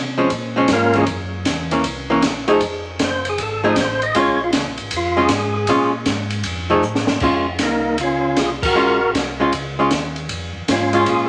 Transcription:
Already playing: C3
0.18 F3 G#3 C#4
0.30 A#2, kick, ride
0.56 F3 G#3 C#4
0.68 G#2, kick, snare, hi-hat pedal, ride
0.73 A#3 C#4 F4 A#4
0.93 E3 A#3 C#4 G#4, ride
0.97 G#3 C#4 F4
1.06 F#2, kick, ride
1.45 E2, kick, snare, hi-hat pedal, ride
1.71 E3 A#3 C#4, ride
1.84 C2, kick, ride
2.10 E3 A#3 C#4
2.22 A#1, kick, snare, hi-hat pedal, ride
2.48 F3 A3 D#4 G#4, ride
2.61 F1, kick, ride
2.99 F#1, kick, snare, hi-hat pedal, ride
3.04 C5
3.25 ride
3.29 G#4
3.38 G#1, kick, ride
3.43 A4
3.64 F3 A3 D#4 G#4
3.76 A1, kick, snare, hi-hat pedal, ride
3.80 C5
4.02 D#5, ride
4.15 A#1 G#3 C#4 F4, kick, ride
4.19 C#5
4.44 F4
4.53 C#2, kick, snare, hi-hat pedal, ride
4.67 A#1
4.78 G#1, ride
4.91 F2, kick, ride
4.97 F4
5.17 G#3 C#4 F4 G#4
5.28 G#2, kick, snare, hi-hat pedal, ride
5.33 G#4
5.56 G#4
5.67 A#2 G#3 C#4 F4, kick, ride
6.06 G#2, kick, snare, hi-hat pedal, ride
6.30 ride
6.44 F2, kick, ride
6.70 F3 A3 D#4 G#4
6.82 A2, hi-hat pedal
6.95 snare
7.07 A2, snare
7.20 F2 G#3 C#4 F4, kick, crash
7.59 C2 D#4, kick, snare, hi-hat pedal, ride
7.63 A#3
7.98 C#2 F4, kick, ride
8.04 C#4
8.37 C2 G#4, kick, snare, hi-hat pedal, ride
8.41 F4
8.62 F#4 A#4, kick, crash
8.75 A#1 G#3 C#4 F4
9.14 C2, kick, snare, hi-hat pedal, ride
9.40 G#3 C#4 F4
9.52 C#2, kick, ride
9.79 G#3 C#4 F4
9.91 D#2, kick, snare, hi-hat pedal, ride
10.16 ride
10.29 F2, kick, ride
10.55 F2
10.68 G#2 C#4 F4, kick, snare, hi-hat pedal, ride
10.93 G#3 C#4 F4, ride
11.06 A#2 F4 G#4, kick, ride

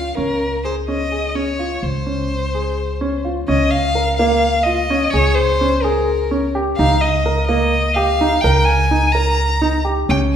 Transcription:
Already playing: C#2 F5
0.17 C#2 C#4 A#4
0.65 G#4 C5
0.88 C#4 D#5
1.12 G#4
1.29 D#5
1.35 C#4 C#5
1.59 F4
1.83 C#2 C5
2.06 C#4
2.55 G#4
3.01 C#4
3.25 F4
3.48 C#2 C#4 D#5
3.71 F5
3.95 A#4
4.17 A#3 F5
4.63 F4 D#5
4.90 C#4
5.11 C#2 G#4 C#5
5.35 C5
5.61 C#4
5.83 G#4 A#4
6.31 C#4
6.55 G4
6.77 C#2 D#4 F5
7.01 D#5
7.26 A#4
7.47 A#3 D#5
7.94 G4 F5
8.21 D#4
8.41 C#2 A#4 G5
8.64 G#5
8.91 D#4
9.12 A#4 A#5
9.62 D#4
9.85 G4
10.09 C#2 C#4 G5

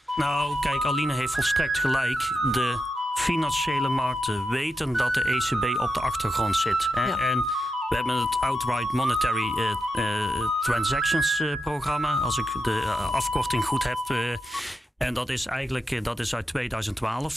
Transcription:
0.08 B5
0.50 B5
0.72 D#6
0.95 E6
1.35 G#6
1.42 F#6
1.46 G#6
1.68 G#6
1.75 F#6
2.17 E6
2.36 D#6
2.55 C#6
2.96 B5
4.95 F#6
5.33 E6
5.54 D#6
5.75 C#6
6.15 E6
6.94 D#6
7.55 C#6
7.73 B5
7.82 A5
7.89 B5
8.55 C#6
8.99 D#6
9.33 C#6
9.42 B5
9.81 B5
9.88 C#6
9.95 B5
10.20 B5
10.41 D#6
10.63 E6 F#6
10.74 E6
11.02 G#6
11.85 E6
12.06 D#6
12.25 C#6
12.64 B5
14.54 C#6

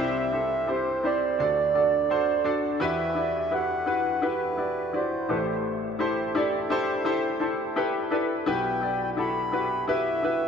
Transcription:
Already playing: C2 C3 C4 E4 G4 C5
0.00 E5
0.32 C4 E4 G4 A4
0.67 C4 E4 G4 C5
0.71 C5
1.03 C4 E4 G4 C5 D5
1.39 D2 D3 D4 F#4 A4 D5
1.74 D4 F#4 A4 D5
2.10 D4 F#4 A4 C5
2.44 D4 F#4 A4 D5
2.80 E2 E3 E4 F#4 G4 B4
2.84 E5
3.15 E4 F#4 G4 D5
3.39 E5
3.51 E4 F#4 G4 B4 F#5
3.86 E4 F#4 G4 B4
4.22 E4 F#4 G4 B4
4.57 E4 F#4 G4 D5
4.93 E4 F#4 G4 C5 D5
5.29 A1 A2 E4 G4 A4 B4
5.36 C5
5.99 E4 G4 A4 C5
6.35 E4 G4 A4 D5
6.70 E4 G4 A4 C5
7.05 E4 G4 A4 C5
7.40 E4 G4 A4 C5 A5
7.76 E4 G4 A4 B4 G5
8.11 E4 G4 A4 B4 D5
8.46 B1 B2 E4 F#4 G4 B4 G5
8.82 E4 F#4 G4 D5
9.04 G5
9.17 E4 F#4 G4 A4 B5
9.52 E4 F#4 G4 B4
9.88 E4 F#4 G4 B4 E5
10.23 E4 F#4 G4 B4

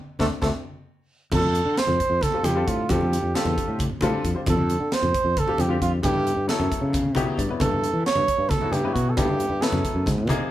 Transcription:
0.19 D2 A3 C4 D4 A4, kick, snare, high conga
0.41 D2 A3 C4 D4 A4, kick, snare, high conga
1.32 F2 A4, kick, crash, muted conga, low conga
1.43 high conga, low conga
1.54 closed hi-hat, low conga
1.65 D3, low conga
1.77 C5, snare, closed hi-hat
1.87 F2, muted conga, low conga
2.00 kick, closed hi-hat
2.10 F2
2.21 A4, kick, snare, closed hi-hat, high conga
2.32 D3 G3 C4 F4 A4, muted fretless electric bass stroke, low conga
2.43 F2 G4, closed hi-hat, muted conga
2.55 D3 G3 C4 F4 A4
2.68 A2 F4, kick, closed hi-hat
2.89 F2 D3 G3 C4 F4 G4 A4, kick, closed hi-hat, muted conga, low conga
3.01 high conga, low conga
3.12 closed hi-hat, low conga
3.23 F2, low conga
3.34 D3 G3 C4 F4 G4 A4, snare, closed hi-hat
3.45 E2, muted conga, low conga
3.58 kick, closed hi-hat
3.68 A2
3.79 kick, closed hi-hat, high conga
3.89 low conga
4.01 A2 D3 G3 C4 F4 A4 D5, kick, closed hi-hat, muted conga
4.24 F2, kick, closed hi-hat
4.34 D3 G3 C4 F4 C5
4.46 F2 A4, kick, closed hi-hat, muted conga, low conga
4.57 high conga, low conga
4.69 closed hi-hat, low conga
4.80 D3, low conga
4.92 C5, snare, closed hi-hat
5.02 F2, muted conga, low conga
5.14 kick, closed hi-hat
5.25 F2
5.37 A4, kick, closed hi-hat, high conga
5.47 D3 G3 C4 F4 G4, muted fretless electric bass stroke, low conga
5.58 F2 G4, closed hi-hat, muted conga
5.69 D3 G3 C4 F4 G4
5.82 F2 F4, kick, closed hi-hat
6.03 G2 C#3 G3 B3 E4 G4 A4, kick, closed hi-hat, muted conga, low conga
6.14 high conga
6.27 closed hi-hat
6.36 G2
6.48 C#3 F#3 B3 E4 A4, snare, closed hi-hat, low conga
6.60 F#2, muted conga, low conga
6.72 kick, closed hi-hat
6.81 C#3, low conga
6.93 kick, closed hi-hat, high conga
7.04 low conga
7.15 B2 C#3 F#3 B3 E4 G4 G5, kick, closed hi-hat, muted conga
7.27 high conga
7.37 G2 D5, kick, closed hi-hat, low conga
7.49 C#3 F#3 B3 E4 B4, low conga
7.60 G2 A4, kick, closed hi-hat, muted conga, low conga
7.71 high conga, low conga
7.82 closed hi-hat, low conga
7.93 E3, low conga
8.06 C#5, snare, closed hi-hat
8.15 G2, muted conga, low conga
8.28 kick, closed hi-hat
8.38 G2
8.49 A4, kick, snare, closed hi-hat, high conga
8.60 C#3 F#3 B3 E4 F#4, muted fretless electric bass stroke, low conga
8.72 G2 G4, closed hi-hat, muted conga
8.83 C#3 F#3 B3 E4 B4
8.94 B2 F#4, kick, closed hi-hat
9.10 A4
9.17 G2 C#3 G3 B3 E4 G4 A4, kick, closed hi-hat, muted conga, low conga
9.28 high conga, low conga
9.39 closed hi-hat, low conga
9.50 G2, low conga
9.61 C#3 F#3 B3 E4 A4 B4, snare, closed hi-hat
9.72 F#2, muted conga, low conga
9.85 kick, closed hi-hat
9.95 F#2
10.06 G#2, kick, snare, closed hi-hat, high conga
10.18 low conga
10.27 C3 F3 A#3 D#4 G#4, kick, closed hi-hat, muted conga

